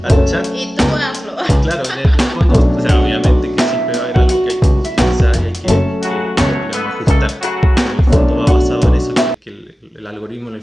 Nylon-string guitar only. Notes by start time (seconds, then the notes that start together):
0.11 A4 A5
2.90 F#4 F#5
3.59 E4 E5
4.14 F#4 F#5
4.30 F#4 F#5
4.84 E4 E5
4.98 F#4 F#5
5.68 A4 A5
8.48 F#4 F#5
9.18 E4 E5